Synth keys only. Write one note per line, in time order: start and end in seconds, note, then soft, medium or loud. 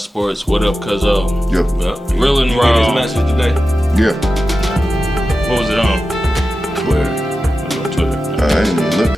0.47 0.91 F3 medium
0.47 0.91 E4 medium
0.47 0.91 G4 medium
0.47 0.92 A4 medium
1.01 1.87 F3 medium
1.01 1.87 E4 medium
1.01 1.88 G4 medium
1.01 1.88 C5 medium
2.62 3.05 D3 medium
2.62 3.05 C4 medium
2.62 3.05 F4 medium
2.62 3.06 G4 medium
2.62 3.06 E5 medium
3.15 4.01 D3 medium
3.15 4.01 C4 medium
3.15 4.02 F4 medium
3.15 4.02 G4 medium
3.15 4.02 D5 medium
3.96 4.21 A5 medium
4.22 4.66 G3 medium
4.22 4.66 F4 medium
4.22 4.66 A4 medium
4.22 4.66 B4 medium
4.22 4.30 D#5 medium
4.22 4.48 G5 medium
4.31 4.70 E5 medium
4.50 4.75 F5 medium
4.76 5.62 F3 medium
4.76 5.62 E4 medium
4.76 5.63 G4 medium
4.76 5.63 A4 medium
5.83 6.69 F3 medium
5.83 6.69 E4 medium
5.83 6.70 G4 medium
5.83 5.91 G#4 medium
5.91 6.73 A4 medium
6.90 7.76 D3 medium
6.90 7.76 C4 medium
6.90 6.97 E4 medium
6.90 7.77 G4 medium
6.90 7.77 E5 medium
6.97 7.80 F4 medium
7.97 8.51 D3 medium
7.97 8.51 C4 medium
7.97 8.50 F4 medium
7.97 8.52 G4 medium
7.97 8.51 E5 loud
8.51 8.94 G3 medium
8.51 8.95 F4 medium
8.51 8.95 A4 medium
8.51 8.95 B4 medium
8.51 8.95 E5 loud
9.04 9.15 C3 medium
9.04 9.15 A#3 medium
9.04 9.15 E4 medium
9.04 9.15 D5 medium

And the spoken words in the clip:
Sports. What up, Cuzzo? Yep. Yep. Real and you get his raw. message today? Yeah. No. What was it on? Twitter. It was on Twitter. No. I ain't even looked